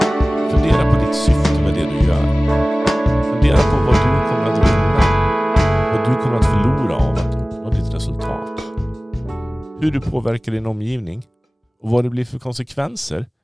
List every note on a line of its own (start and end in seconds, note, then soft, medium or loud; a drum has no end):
0.00 0.67 G3 medium
0.00 0.69 A3 medium
0.00 6.38 A3 medium
0.00 3.52 D4 medium
0.00 0.73 F#4 medium
0.00 0.73 G4 medium
0.00 0.72 D5 medium
0.00 0.60 E5 medium
0.00 0.67 F#5 medium
0.00 snare loud
0.00 clap loud
0.00 closed hi-hat medium
0.20 kick medium
0.37 closed hi-hat medium
0.56 kick loud
0.69 1.01 B1 loud
0.69 1.81 A3 medium
0.69 1.82 D4 medium
0.69 3.54 E4 medium
0.69 1.83 E4 medium
0.69 3.54 C#5 medium
0.69 kick loud
0.69 closed hi-hat medium
0.74 1.83 C#5 loud
1.06 closed hi-hat medium
1.28 1.70 D2 loud
1.28 kick medium
1.28 closed hi-hat soft
1.43 snare loud
1.43 clap medium
1.43 closed hi-hat medium
1.79 muted fingered electric bass stroke soft
1.79 closed hi-hat medium
2.01 2.60 C#2 medium
2.01 kick medium
2.01 closed hi-hat soft
2.14 closed hi-hat medium
2.48 2.78 A3 medium
2.48 2.79 D4 medium
2.48 2.79 E4 medium
2.48 closed hi-hat medium
2.52 2.80 C#5 medium
2.71 closed hi-hat soft
2.83 3.42 A3 medium
2.83 3.43 D4 medium
2.83 3.44 E4 medium
2.83 muted fingered electric bass stroke soft
2.83 closed hi-hat medium
2.87 3.45 C#5 medium
2.87 snare loud
2.87 clap medium
3.06 3.18 B1 medium
3.06 kick medium
3.22 closed hi-hat medium
3.42 3.56 C#2 medium
3.42 kick medium
3.42 closed hi-hat soft
3.54 3.82 F#1 medium
3.54 6.38 E3 medium
3.54 3.80 A3 medium
3.54 6.38 B3 medium
3.54 3.81 E4 loud
3.54 6.39 G#4 medium
3.54 3.82 G#4 loud
3.54 kick loud
3.54 crash medium
3.59 3.83 B4 medium
3.59 snare medium
3.91 4.18 F#1 loud
3.91 4.17 A3 medium
3.91 4.18 E4 loud
3.91 4.19 G#4 loud
3.91 kick loud
3.91 snare loud
3.95 4.19 B4 loud
4.61 4.89 F#1 loud
4.61 4.88 A3 medium
4.61 4.89 E4 medium
4.61 4.90 G#4 medium
4.61 kick loud
4.66 4.90 B4 medium
4.66 snare loud
4.98 5.25 F#1 medium
4.98 5.24 A3 loud
4.98 5.25 E4 medium
4.98 5.26 G#4 loud
4.98 kick loud
4.98 snare loud
5.02 5.26 B4 loud
5.55 5.80 F#1 loud
5.55 5.78 A3 loud
5.55 5.79 E4 loud
5.55 5.80 G#4 loud
5.55 kick loud
5.55 crash medium
5.59 5.81 B4 medium
5.59 snare medium
6.40 6.72 F#1 medium
6.40 6.49 G#3 medium
6.40 7.53 E4 medium
6.40 7.54 G#4 medium
6.40 kick loud
6.40 closed hi-hat medium
6.45 7.55 A3 medium
6.45 7.55 B4 medium
6.77 closed hi-hat medium
6.99 7.41 B1 medium
6.99 kick medium
7.15 cross-stick medium
7.15 closed hi-hat medium
7.50 muted fingered electric bass stroke soft
7.50 closed hi-hat medium
7.72 8.32 A1 medium
7.72 kick medium
7.72 closed hi-hat soft
7.86 closed hi-hat medium
8.19 9.05 A3 medium
8.19 9.06 E4 medium
8.19 9.07 G#4 medium
8.19 closed hi-hat medium
8.24 9.07 B4 medium
8.45 cross-stick soft
8.57 muted fingered electric bass stroke soft
8.57 cross-stick loud
8.57 closed hi-hat medium
8.78 8.90 G#1 medium
8.78 kick medium
8.94 closed hi-hat medium
9.13 9.26 B1 medium
9.13 kick medium
9.13 closed hi-hat soft
9.25 10.38 G3 medium
9.25 10.39 D4 medium
9.25 10.39 F#4 medium
9.25 closed hi-hat medium
9.30 9.59 E1 medium
9.30 10.40 A4 medium
9.63 closed hi-hat soft
9.86 10.27 G1 medium
10.01 cross-stick medium
10.01 closed hi-hat medium
10.36 muted fingered electric bass stroke soft
10.36 closed hi-hat soft
10.58 10.69 F#1 medium
10.58 kick medium
10.71 closed hi-hat medium
10.91 kick medium
10.91 cross-stick soft
11.04 11.91 G3 medium
11.04 11.91 D4 medium
11.04 11.42 F#4 medium
11.04 kick medium
11.04 closed hi-hat medium
11.09 11.43 A4 medium
11.27 closed hi-hat soft
11.42 11.63 G4 soft
11.42 cross-stick loud
11.42 closed hi-hat medium
11.63 11.77 A4 medium
11.63 kick medium
11.77 11.98 B4 medium
11.77 closed hi-hat medium
11.99 12.33 D5 soft
11.99 kick medium